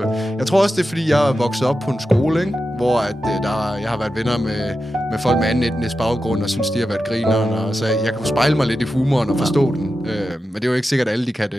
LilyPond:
<<
  \new Staff \with { instrumentName = "Felt piano" } { \time 6/8 \key d \major \tempo 4. = 58 << { e''4 r4 a''16 fis''16 e''8 | r8 fis''8 g''8 a''4. | r8 e''8 fis''8 g''4. | r8 cis''8 d''8 e''4 cis''8 |
d''2 r4 | } \\ { a'4. r4. | r4. e''4. | r4. <b' e''>4. | r4. <a' cis''>4. |
<fis' a'>2 r4 | } >> }
  \new Staff \with { instrumentName = "Felt piano" } { \clef bass \time 6/8 \key d \major a,4. a,4. | d,4. cis,4. | d,4. e,4. | g,4. a,4. |
d,4. <e fis d'>4. | }
>>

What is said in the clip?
Øh, jeg tror også, det er, fordi jeg er vokset op på en skole, ikke? Hvor at, øh, der, jeg har været venner med, med folk med anden etnisk baggrund, og synes, de har været grineren, og så jeg kan spejle mig lidt i humoren og forstå ja. den. Øh, men det er jo ikke sikkert, at alle de kan det.